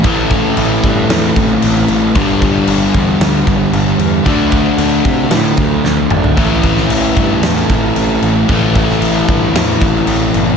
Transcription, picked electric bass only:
\new Staff \with { instrumentName = "Picked electric bass" } { \clef bass \time 4/4 \key a \dorian \tempo 4 = 114 a,,4 a,,8 g,8 e,8 a,,8 a,,8 a,,8 | g,,4 g,,8 e,8 d,8 g,,8 g,,8 e,8 | d,4 d,8 c8 a,8 d,8 d,8 gis,,8 | a,,4 a,,8 g,8 e,8 a,,8 a,,8 a,,8 |
a,,4 a,,8 g,8 e,8 a,,8 a,,8 fis,,8 | }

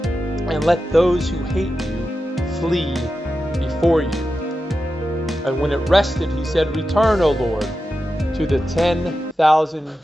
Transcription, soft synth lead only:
\new Staff \with { instrumentName = "Soft synth lead" } { \time 4/4 \key aes \major \tempo 4 = 103 bes'8 aes'4 r4. c''4 | des''4 ees''4 c''4 bes'4 | c''8 bes'4 r4. bes'4 | c''4 ees''4 c''4 c''4 | }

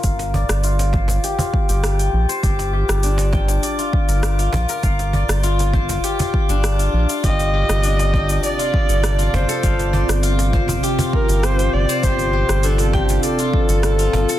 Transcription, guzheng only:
\new Staff \with { instrumentName = "Guzheng" } { \time 4/4 \key g \minor \tempo 4 = 100 f''16 r16 d''8 f'8 c''16 r16 g'16 f'8 g'8 g''16 r16 c''16 | g'16 r16 g'16 r16 d'16 r16 g''8 d''16 f'16 r16 bes'8 f'16 r16 bes'16 | f''16 r16 d''8 f'8 c''16 r16 g'16 f'16 r16 d'16 r16 f'16 r16 f'16 | g'16 r16 g'16 r16 d'16 r16 g''8 d''16 f'16 r16 a'8 f'16 r16 a'16 |
f''16 r16 d''8 f'8 c''16 r16 g'16 f'8 g'8 g''16 r16 c''16 | g'16 r16 g'16 r16 d'16 r16 g''8 d''16 f'16 r16 a'8 f'16 r16 a'16 | }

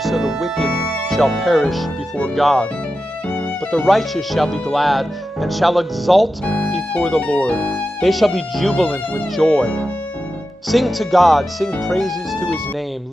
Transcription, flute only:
\new Staff \with { instrumentName = "Flute" } { \time 4/4 \key a \major \tempo 4 = 113 r4 e''8. d''16 cis''8. b'4~ b'16 | \key fis \minor r1 | r4 d''16 e''16 d''16 cis''8 b'4. r16 | r1 |
r1 | r1 | }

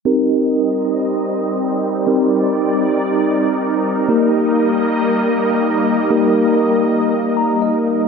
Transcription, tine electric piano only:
\new Staff \with { instrumentName = "Tine electric piano" } { \time 4/4 \key c \minor \tempo 4 = 119 << { r1 | r1 | r1 | r2 r8 bes''8 ees''4 | } \\ { <c' ees' g' bes'>1 | <c' ees' g' bes'>1 | <bes ees' g' bes'>1 | <bes ees' g' bes'>1 | } >> }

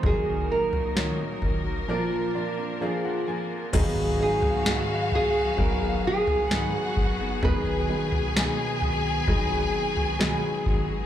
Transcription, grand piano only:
<<
  \new Staff \with { instrumentName = "Grand piano" } { \time 4/4 \key aes \dorian \tempo 4 = 65 << { r2 r8 d''8 f''16 ges''16 aes''8 | r1 | r1 | } \\ { <f ges ees' bes'>4 <ges ees' des''>4 <f d' bes'>4 <f d' aes'>4 | <ges ces' ees' aes'>8 <ges ces' ees' aes'>8 <ges ces' ees' aes'>4 <ges ces' ees' bes'>4 <ges ces' ees' aes'>4 | <fis b dis' gis'>8 <fis b dis' b'>8 <fis b dis' gis'>4 <fis b dis' gis'>4 <fis b dis' gis'>4 | } >> }
  \new Staff \with { instrumentName = "Grand piano" } { \clef bass \time 4/4 \key aes \dorian bes,2 bes,2 | <aes, ees>1 | b,1 | }
>>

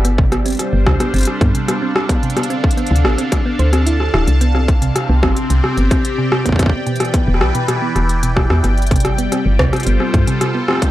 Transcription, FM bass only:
\new Staff \with { instrumentName = "FM bass" } { \clef bass \time 4/4 \key g \mixolydian \tempo 4 = 110 g,,4 r16 g,,16 d,16 r16 g,,16 r16 g,16 r4 r16 | r4 r16 d,16 a,,16 r8. d,4 d,,16 c,16~ | c,4 r16 c,16 g,,16 r16 c,16 r16 g,,16 r4 r16 | r4 r16 e,,16 b,,16 r8. e,,4 e,16 g,,16~ |
g,,4 r16 g,,16 d,16 r16 g,,16 r16 g,16 r4 r16 | }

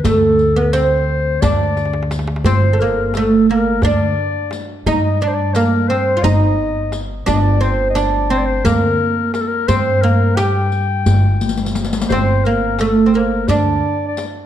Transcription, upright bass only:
\new Staff \with { instrumentName = "Upright bass" } { \clef bass \time 7/8 \tempo 4 = 87 d,2 d,4. | g,,2 d,8 r4 | g,2 g,,4. | g,,2 d,8 r4 |
g,2 g,,4. | g,,2 d,8 r4 | }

